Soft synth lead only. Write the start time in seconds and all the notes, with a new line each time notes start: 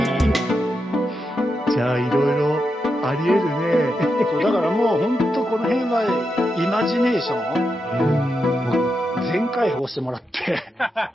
0.49 A4
0.93 B4
1.37 B4
1.67 A4
2.12 B4
2.26 B4
2.56 A4
3.29 A4
3.73 B4
4.03 B4
4.61 A4
5.20 A4
5.64 B4
6.08 B4
6.37 A4
6.82 B4
6.96 B4
7.26 A4
8.00 A4
8.44 B4
8.73 B4
9.61 A4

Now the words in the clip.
いいじゃあ、いろいろあり得るね。そう、だからもう本当この辺は、イマジネーション？う。うんんもう全開放してもらって、